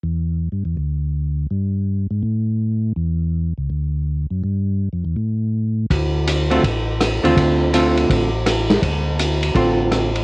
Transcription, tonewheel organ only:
X:1
M:4/4
L:1/8
Q:"Swing" 1/4=164
K:Dm
V:1 name="Tonewheel organ" clef=bass
E,,2- (3E,, G,, E,, D,,4 | G,,3 ^G,, A,,4 | E,,3 ^C,, D,,3 ^F,, | G,,2- (3G,, F,, E,, A,,4 |
D,,4 A,,,3 _E,, | D,,4 A,,,4 | D,,4 A,,,4 |]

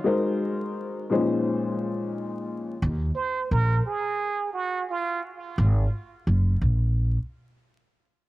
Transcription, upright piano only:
X:1
M:4/4
L:1/8
Q:"Swing 16ths" 1/4=87
K:Ebdor
V:1 name="Upright piano"
[A,EGBc]3 [B,,F,A,DEc]4- [B,,F,A,DEc] | z8 | z8 |]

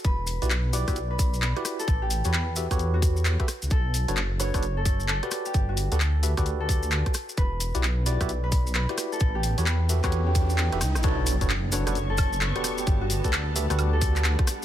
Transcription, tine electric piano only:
X:1
M:4/4
L:1/16
Q:"Swing 16ths" 1/4=131
K:Edor
V:1 name="Tine electric piano"
z3 [EFGBd] z2 [EFGBd] [EFGBe] z4 z [EFGBd]3 | z3 [FGABc] z2 [FGABe] [FGABc]6 [FGABe] z2 | z3 [DFABc] z2 [DFABc] [DFABd] z4 z [FGABd]3- | [FGABd]3 [FGABd] z2 [FGABe] [FGABd]6- [FGABd] z2 |
z3 [EFGBd] z2 [EFGBd] [EFGBe] z4 z [EFGBd]3 | z3 [FGABc] z2 [FGABe] [FGABc]6 [FGABe] z2 | [DFABc]3 [DFABc] z2 [DFABc] [DFABd] z4 z [FGABd]3- | [FGABd]3 [FGABd] z2 [FGABe] [FGABd]6- [FGABd] z2 |]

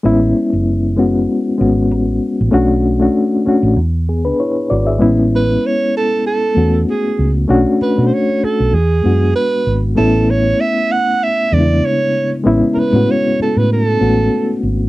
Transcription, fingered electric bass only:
X:1
M:4/4
L:1/16
Q:"Swing 16ths" 1/4=97
K:A
V:1 name="Fingered electric bass" clef=bass
A,,,2 z F,,,4- F,,, z2 G,,,2 A,,,2 z A,,, | B,,,4 z3 A,,, E,,4 z2 G,,,2 | A,,,4 z6 E,,2 z2 C,,2 | B,,, z2 B,, z3 B,,, E,,2 F,,2 z2 G,,,2 |
A,,,4 z6 E,,2 z4 | A,,, z2 A,, z3 A,,3 A,,,2 z2 G,,,2 |]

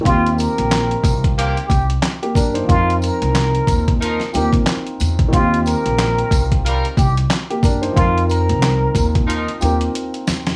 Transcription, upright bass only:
X:1
M:4/4
L:1/16
Q:"Swing 16ths" 1/4=91
K:Eb
V:1 name="Upright bass" clef=bass
E,,3 B,,,3 C,,4 C,,2 z2 _G,,2 | F,,3 C,,3 E,,4 E,,2 z2 _F,,2 | E,,3 B,,,3 C,,4 C,,2 z2 _G,,2 | F,,3 C,,3 E,,4 E,,2 z2 _F,,2 |]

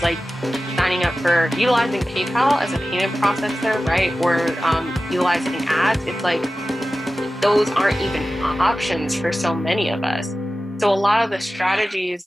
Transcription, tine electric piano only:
X:1
M:4/4
L:1/16
Q:"Swing 16ths" 1/4=122
K:Am
V:1 name="Tine electric piano"
z3 [CGAB] z2 [CGAB] z6 z [CGAB]2- | [CGAB]3 [CGAB] z2 [CGAB] z3 [CGAB] z3 [CGAB]2- | [CGAB]3 [CGAB] z2 [CGAB] z6 z [CGAB]2- | [CGAB]3 [CGAB] z2 [CGAB] z3 [CGAB] z3 [CGAB]2 |
[CGAB]16- | [CGAB]16 |]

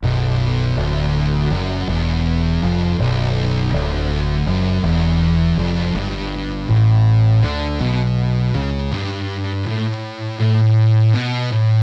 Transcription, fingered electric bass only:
X:1
M:4/4
L:1/8
Q:1/4=81
K:Bm
V:1 name="Fingered electric bass" clef=bass
B,,,,2 D,,,2 F,,, E,,,2 ^E,,, | B,,,,2 D,,,2 F,,, E,,,2 ^E,,, | G,,,2 A,,,2 D,, B,,,2 C,, | z8 |]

